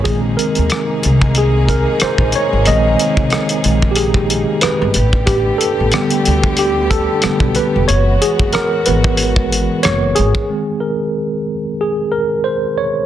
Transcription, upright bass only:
0.07 A#1
0.58 D#2
1.05 C2
2.02 muted upright bass stroke
2.19 A#1
2.53 G#1
2.68 A#1
3.18 C2
3.65 A#1
4.63 muted upright bass stroke
4.82 G1
4.96 A1
5.80 A1
6.27 D2
7.25 muted upright bass stroke
7.41 B1
7.76 E1
7.90 F#1
8.40 F#1
8.88 G#1
9.86 F#1
10.19 G#1

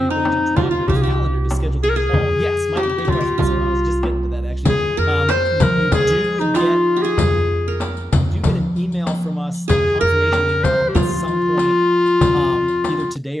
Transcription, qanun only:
Already playing: C4 D4 F4
0.10 D#4
0.56 F4
0.71 F4
0.89 G4
1.03 G4
1.83 G#4
1.96 G#4
2.77 G4
2.83 G4
2.89 G4
2.98 G4
3.05 G4
3.12 G4
3.21 G4
3.38 F4
4.65 G#4
4.97 A#4
5.28 C5
5.92 G#4
6.41 D#4
6.55 F4
6.96 G4
7.05 G#4
7.68 A#4
9.68 G#4
10.01 A#4
10.95 F4

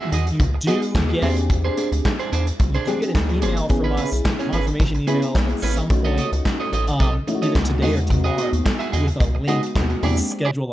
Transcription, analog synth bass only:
0.12 E2
0.40 C#2
0.95 D#2
1.22 E2
1.92 D2
2.32 E2
2.60 C2
3.15 D2
3.42 G1
3.70 A1
4.12 B1
4.53 G#1
4.80 A1
5.35 B1
5.62 A1
5.90 B1
6.32 C#2
6.72 A1
7.00 B1
7.55 C#2
7.83 E2
8.53 D#2
8.93 E2
9.20 C#2
9.75 D#2
10.03 E2

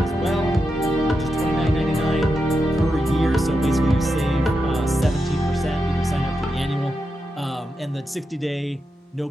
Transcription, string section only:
Already playing: F3 G4
0.52 D#3 A#3
2.78 E3 C4
5.02 F3 G#3 G4

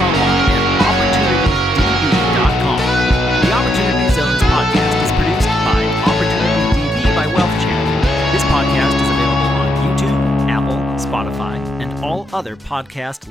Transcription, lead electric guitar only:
0.14 A#4
0.79 C#5
1.31 B4
1.44 A#4
1.78 A#4
2.79 B4
3.42 C#5
4.10 B4
4.41 A4
5.41 A4
6.08 C#5
6.40 C#5
8.03 C#5

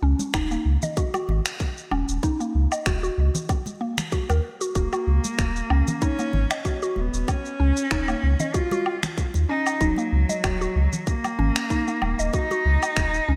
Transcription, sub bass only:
0.02 C#2
0.34 D#1
0.65 C#2
1.29 G#1
1.92 D#1
2.09 D#1
2.55 C#2
2.86 D#1
3.18 C#2
4.30 D#2
4.75 D#1
5.07 C#2
5.39 D#1
5.70 C#2
6.33 G#1
6.97 D#1
7.14 D#1
7.60 C#2
7.91 D#1
8.23 C#2
9.35 D#2
9.81 D#1
10.12 C#2
10.44 D#1
10.76 C#2
11.39 G#1
12.02 D#1
12.19 D#1
12.65 C#2
12.97 D#1
13.28 C#2

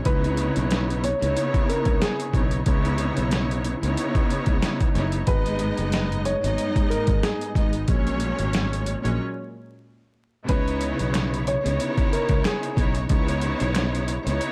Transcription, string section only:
0.04 C#3 B3 D#4 E4 C#5
1.20 C#3 B3 D#4 E4 C#5
2.32 C#3 B3 D#4 E4 C#5
2.65 C#3 B3 D#4 E4 C#5
3.82 C#3 B3 D#4 E4 C#5
4.95 C#3 B3 D#4 E4 C#5
5.27 G#2 G#3 B3 D#4 D#5
6.43 G#2 G#3 B3 D#4 D#5
7.55 G#2 G#3 B3 D#4 D#5
7.87 A#2 F#3 G#3 C#4 C#5
9.02 A#2 F#3 G#3 C#4 C#5
10.47 C#3 B3 D#4 E4 C#5
11.64 C#3 B3 D#4 E4 C#5
12.75 C#3 B3 D#4 E4 C#5
13.08 C#3 B3 D#4 E4 C#5
14.26 C#3 B3 D#4 E4 C#5

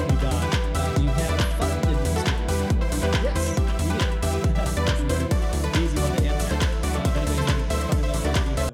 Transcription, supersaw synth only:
0.10 G4 E5
0.42 G4 B4
0.75 G4 E5
1.07 G4 E5
1.29 B4 D5
1.62 G4 E5
1.83 G4 B4
2.16 F#4 A4
2.49 G4 B4
2.81 E4 C5
3.03 G4 B4
3.36 E4 C5
3.57 G4 E5
3.90 G4 B4
4.23 G4 E5
4.55 G4 E5
4.77 B4 D5
5.09 E4 C5
5.31 F#4 D5
5.64 D4 B4
5.96 F#4 D5
6.29 F#4 D5
6.51 A4 C5
6.83 F#4 D5
7.05 C5 E5
7.38 A4 C5
7.70 C5 E5
8.03 C5 E5
8.25 F#4 D5
8.57 C5 E5

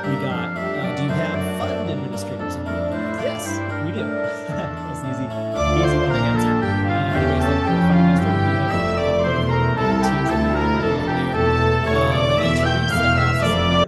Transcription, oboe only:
0.04 E5
0.31 F5
0.57 E5
0.84 D5
1.09 C5
1.35 D5
2.40 A4
2.67 A#4
2.93 C5
3.19 D5
3.46 C5
3.71 A#4
3.99 A#4
4.52 A4
5.58 D5
5.84 C5
6.10 A#4
6.36 A4
6.61 G4
6.89 F4
7.15 G4
7.42 A4
7.67 G4
7.94 F4
8.19 G4
8.71 E5
8.97 D5
9.23 C5
9.51 A#4
9.77 A4
10.03 G4
10.29 A4
10.56 A#4
10.82 A4
11.07 G4
11.34 A4
11.86 C#5
12.11 D5
12.38 E5
12.64 G5
12.91 F5
13.17 E5
13.43 D5

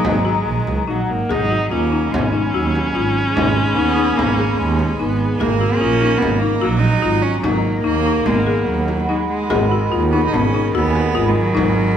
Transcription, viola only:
Already playing: G#3
0.88 F#3
1.10 A#3
1.31 D#4
1.72 C#4
5.01 B3
5.41 A#3
6.63 F#3
7.44 A#3
9.09 G#3
9.50 D#3

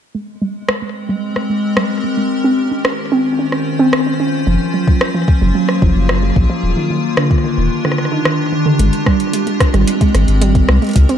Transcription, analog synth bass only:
4.47 F#1
5.42 F#1
5.82 F#1
5.96 F#1
6.36 A#1
6.63 D#1
7.58 D#1
8.79 G#1
9.74 G#1
10.14 G#1
10.28 G#1
10.69 C2
10.96 C#2

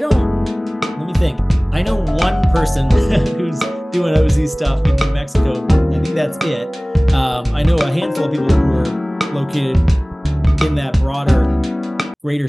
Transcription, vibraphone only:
2.92 B4
3.49 E5
3.63 C#5
3.98 C#5
4.32 B4
4.88 C#5
5.71 A#4
6.28 C#5
6.42 B4
6.77 A#4

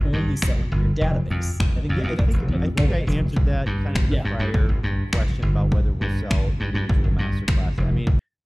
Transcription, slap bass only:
0.13 G2
0.42 F1
0.72 G1
1.01 F1
1.30 F2
1.60 F1
1.89 F2
2.04 F2
2.19 F1
2.33 F1
2.48 F2
2.78 G1
3.07 F1
3.36 G1
3.66 G2
3.95 G1
4.25 G2
4.39 G2
4.54 G1
4.69 G1
4.83 G2
5.13 F1
5.42 G1
6.01 G2
6.31 G1
6.60 G2
6.75 G2
6.90 G1
7.04 G1
7.19 G2
7.48 G1
7.77 F1
8.07 G1

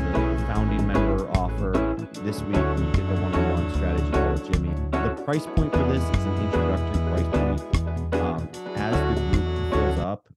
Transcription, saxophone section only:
Already playing: C#3 A3 C#4
2.14 F#3 A3 D4
5.33 G#3 B3 E4
8.53 F#3 D4 F#4

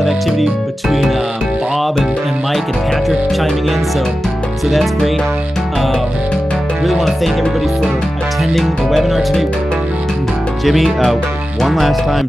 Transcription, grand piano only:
0.09 B3 B4 B5
0.47 C#4 C#5 C#6
0.84 E4 G4 A4
1.03 E4 G4 A4
1.41 E4 G4 A4
1.98 E4 G4 A4
2.17 D3 D4 D5
2.54 F#3 F#4 A4
2.73 B2 B3 B4
3.11 D3 D4 G4
3.49 D3 D4 D5
3.86 F#3 F#4 A4
4.24 E3 E4 G4
4.43 C#3 C#4 C#5
4.62 E3 G3 E4
5.00 D3 D4 D5
5.18 D3 D4 D5
5.56 F#3 F#4 A4
5.75 B2 B3 B4
6.13 D3 D4 G4
6.50 D3 D4 D5
6.88 F#3 F#4 A4
7.26 E3 E4 G4
7.45 C#3 C#4 C#5
7.64 E3 E4 G4
8.02 D3 D4 D5
8.21 D3 D4 D5
8.59 F#3 F#4 A4
8.77 B2 B3 B4
9.15 D3 D4 G4
9.52 D3 D4 D5
9.90 F#3 F#4 A4
10.28 E3 E4 G4
10.47 C#3 C#4 C#5
10.65 E3 G3 E4
11.04 D3 D4 D5
11.22 D3 D4 D5
11.60 F#3 F#4 A4
11.80 B2 B3 B4
12.17 D3 D4 G4

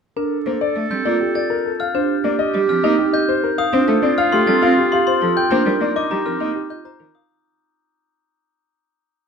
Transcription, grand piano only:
0.16 A#4
0.46 C5
0.61 D5
1.05 D5
1.20 G4
1.35 D5
1.50 A#4
1.65 A4
1.80 F5
1.95 C5
2.24 D5
2.39 D#5
2.84 D#5
2.99 G4
3.13 D#5
3.29 C5
3.44 A#4
3.58 F5
3.73 C5
3.88 A4
4.03 D5
4.18 F5
4.33 G4
4.48 A4
4.63 F5
4.78 G4
4.93 F5
5.07 C5
5.23 A4
5.37 G5
5.52 C5
5.67 A#4
5.81 D5
5.96 D#5
6.11 G4
6.26 A#4
6.41 D#5
6.55 G4
6.70 D#5
6.85 C5
7.00 A#4
7.15 F5

